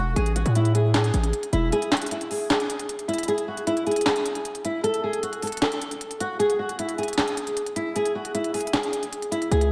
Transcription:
Already playing: E1 F#4
0.16 A1 G#4, closed hi-hat
0.26 closed hi-hat
0.36 F#4, closed hi-hat
0.46 A2, closed hi-hat
0.55 E4, closed hi-hat
0.65 closed hi-hat
0.75 G#4, closed hi-hat
0.94 G#4, snare, clap, closed hi-hat
1.04 closed hi-hat
1.14 A1, closed hi-hat
1.24 closed hi-hat
1.33 closed hi-hat
1.43 closed hi-hat
1.53 E1 E4, closed hi-hat
1.72 G#4, closed hi-hat
1.82 closed hi-hat
1.92 F#4, snare, clap, closed hi-hat
1.97 closed hi-hat
2.02 closed hi-hat
2.06 closed hi-hat
2.11 E4, closed hi-hat
2.21 closed hi-hat
2.31 G#4, open hi-hat
2.50 G#4, snare, clap, closed hi-hat
2.60 closed hi-hat
2.70 closed hi-hat
2.79 closed hi-hat
2.89 closed hi-hat
2.99 closed hi-hat
3.08 E4, closed hi-hat
3.14 closed hi-hat
3.18 closed hi-hat
3.23 closed hi-hat
3.28 G#4, closed hi-hat
3.38 closed hi-hat
3.48 F#4
3.57 closed hi-hat
3.67 E4, closed hi-hat
3.77 closed hi-hat
3.87 G#4, closed hi-hat
3.91 closed hi-hat
3.96 closed hi-hat
4.01 closed hi-hat
4.06 G#4, snare, clap
4.16 closed hi-hat
4.26 closed hi-hat
4.35 closed hi-hat
4.45 closed hi-hat
4.55 closed hi-hat
4.65 E4, closed hi-hat
4.84 A4, closed hi-hat
4.94 closed hi-hat
5.04 G#4
5.13 closed hi-hat
5.23 F#4, closed hi-hat
5.33 closed hi-hat
5.42 A4, closed hi-hat, open hi-hat
5.47 closed hi-hat
5.52 closed hi-hat
5.57 closed hi-hat
5.62 A4, snare, clap, closed hi-hat
5.72 closed hi-hat
5.82 closed hi-hat
5.91 closed hi-hat
6.01 closed hi-hat
6.11 closed hi-hat
6.20 F#4, closed hi-hat
6.39 G#4, closed hi-hat
6.50 closed hi-hat
6.59 F#4
6.69 closed hi-hat
6.79 E4, closed hi-hat
6.89 closed hi-hat
6.98 G#4, closed hi-hat
7.03 closed hi-hat
7.08 closed hi-hat
7.13 closed hi-hat
7.18 G#4, snare, clap, closed hi-hat
7.28 closed hi-hat
7.37 closed hi-hat
7.47 closed hi-hat
7.57 closed hi-hat
7.66 closed hi-hat
7.76 E4, closed hi-hat
7.96 G#4, closed hi-hat
8.05 closed hi-hat
8.15 F#4
8.25 closed hi-hat
8.34 E4, closed hi-hat
8.44 closed hi-hat
8.54 G#4, closed hi-hat, open hi-hat
8.61 closed hi-hat
8.67 closed hi-hat
8.73 G#4, snare, clap, closed hi-hat
8.83 closed hi-hat
8.93 closed hi-hat
9.03 closed hi-hat
9.13 closed hi-hat
9.22 closed hi-hat
9.31 E4, closed hi-hat
9.42 closed hi-hat
9.51 C#2 G#4, closed hi-hat
9.61 closed hi-hat

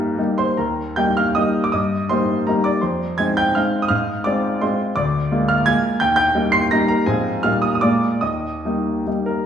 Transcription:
Already playing: G2 G3 A#3 D#4 G4 A#4
0.18 G3 A#3 D#4
0.38 C5 C6
0.57 D#2 A#4 A#5
0.96 G3 A#3 D#4 G5 G6
1.17 F5 F6
1.35 G3 A#3 D#4 D#5 D#6
1.64 D6
1.72 G2 D#5 D#6
2.09 G3 A#3 D#4 C5 C6
2.47 G3 A#3 D#4 A#4 A#5
2.64 D5 D6
2.81 F2 C5 C6
3.18 G#3 C4 D#4 G#5 G#6
3.37 G5 G6
3.55 G#3 C4 D#4 F5 F6
3.82 D#6
3.88 G#2 F5 F6
4.24 G#3 C4 F4 D5 D6
4.61 G#3 C4 F4 C5 C6
4.96 D2 D5 D6
5.32 G#3 A#3 F4
5.48 F5 F6
5.66 G#3 A#3 F4 G#5 G#6
6.00 D#2 G5 G6
6.16 G5 G6
6.35 G3 A#3 D#4
6.52 C6 C7
6.71 G3 A#3 D#4 A#5 A#6
6.88 A#4 A#5
7.06 G#2 F3 C4 F4 G#4 G#5
7.43 A#2 G3 A#3 D#4 F5 F6
7.62 D#6
7.75 D#6
7.81 A#2 G#3 A#3 F4 D5 D6
8.21 D#2 D#5 D#6
8.65 G3 A#3 D#4
9.07 G3 A#3 D#4
9.26 A#4

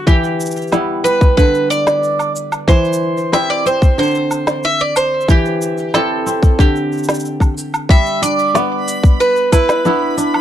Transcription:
Already playing: D3 G3 B3 E4
0.07 E3 G4, kick, shaker
0.24 shaker
0.40 shaker
0.46 shaker
0.51 shaker
0.56 shaker
0.62 shaker
0.67 shaker
0.72 G3 B3 E4, snare, shaker
1.04 G3 B4, shaker
1.21 kick, shaker
1.37 D3 B4, kick, shaker
1.55 shaker
1.70 D5, shaker
1.87 snare, shaker
2.04 shaker
2.19 low woodblock, shaker
2.36 shaker
2.52 low woodblock, shaker
2.68 E3 C5, kick, shaker
2.85 shaker
2.93 shaker
3.17 shaker
3.32 C4 E4 G4 E5, snare, shaker
3.50 D5
3.66 C4 C5, shaker
3.82 kick, shaker
3.98 D3 C5, shaker
4.03 shaker
4.07 shaker
4.11 shaker
4.15 shaker
4.31 low woodblock, shaker
4.47 snare, shaker
4.63 E5, shaker
4.80 D5, shaker
4.96 C5, low woodblock, shaker
5.21 shaker
5.28 E3 G4, kick, shaker
5.46 shaker
5.62 shaker
5.78 shaker
5.94 C4 E4 G4 A4, snare, shaker
6.26 C4, shaker
6.43 kick, shaker
6.59 D3 G4, kick, shaker
6.76 shaker
6.92 shaker
6.98 shaker
7.03 shaker
7.09 snare, shaker
7.14 shaker
7.20 shaker
7.25 shaker
7.40 kick, low woodblock, shaker
7.58 shaker
7.74 low woodblock, shaker
7.89 G3 E5 B5, kick, shaker
8.06 shaker
8.22 D4 D5, open hi-hat, shaker
8.39 shaker
8.54 B3, snare, shaker
8.88 open hi-hat, shaker
9.03 kick, shaker
9.20 B4, shaker
9.36 shaker
9.52 E4 B4, kick, open hi-hat, low woodblock, shaker
9.69 snare, shaker
9.85 B3 D4 E4, shaker
10.17 D4, open hi-hat, shaker
10.34 low woodblock

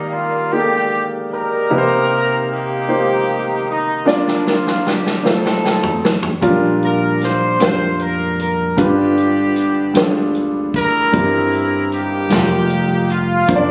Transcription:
Already playing: D#3 G3 A#3 D#4 G4 D5
0.14 F4
0.52 A#3 D#4 G4 G#4
0.60 A4
1.32 D#4 G4 A#4
1.70 C3 A#3 D#4 G4 B4
1.78 C5
2.52 A#3 D#4 G4
2.88 A#3 D#4 G4 C5
3.71 D#4
4.05 F3 A#3 D4 F4 D5, snare
4.10 D4
4.27 snare
4.47 F4, snare
4.67 snare
4.87 G4, snare
5.06 snare
5.23 A3 D#4 F4 C5, snare
5.28 C4 D#4 A4
5.45 snare
5.65 snare
5.83 floor tom
6.05 snare
6.23 floor tom
6.41 A#1 A#2 G3 C#4 F4 A#4, kick, closed hi-hat
6.49 D4
6.82 A#4, closed hi-hat
7.21 C5, snare, closed hi-hat
7.60 F2 G3 D4 F4 A#4 C5, snare, closed hi-hat
7.99 A#4, closed hi-hat
8.40 A#4, closed hi-hat
8.77 G1 G2 G3 B3 D4 F4 B4, kick, closed hi-hat
8.81 G4
9.18 closed hi-hat
9.56 closed hi-hat
9.94 D2 G3 D4 F4 G#4, snare, closed hi-hat
10.02 A4
10.35 closed hi-hat
10.74 E4 A#4, kick, closed hi-hat
11.12 G1 G2 G3 C4 E4 A#4, kick, closed hi-hat
11.53 closed hi-hat
11.92 A#3 D#4 G4, closed hi-hat
12.29 F1 G3 D#4 F4 A4, snare, closed hi-hat
12.37 A#4
12.70 closed hi-hat
13.10 F4, closed hi-hat
13.48 F1 A#3 D4 F4 C5, kick, closed hi-hat
13.52 F3 D5

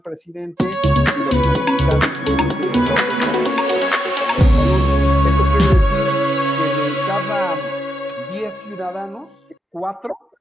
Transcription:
0.60 B3 E4 C#5 C#6, kick, closed hi-hat, riser
0.72 closed hi-hat
0.84 C#2 E4, open hi-hat
0.96 C#2 B3, closed hi-hat
1.07 kick, clap, closed hi-hat
1.20 E4
1.31 C#2 B3 B4, open hi-hat
1.44 C#2, closed hi-hat
1.55 A4, kick, closed hi-hat
1.67 C#4, closed hi-hat, high woodblock
1.79 C#2, open hi-hat
1.91 C#2 A4, closed hi-hat
2.02 C#4, kick, clap, closed hi-hat
2.15 closed hi-hat
2.26 C#2 A4, open hi-hat
2.39 C#2 C#4, closed hi-hat, high woodblock
2.50 C#4, kick, closed hi-hat
2.63 F#4, closed hi-hat
2.74 D#2 B3 B4, open hi-hat
2.86 D#2, closed hi-hat
2.98 F#4, kick, clap, closed hi-hat
3.10 B3, open hi-hat
3.21 D#2, clap, open hi-hat
3.34 D#2 F#4, closed hi-hat
3.45 C#4 C#5, kick, closed hi-hat
3.58 closed hi-hat, high woodblock
3.69 F#2 F#4, open hi-hat
3.82 F#2 C#4, closed hi-hat
3.93 kick, clap, closed hi-hat
4.05 F#4, closed hi-hat
4.17 F#2 C#4, open hi-hat
4.29 F#2, closed hi-hat, high woodblock
4.41 C#2 C#3 B3 C#4 E4 B4 C#5, kick, crash
5.60 snare
5.72 kick

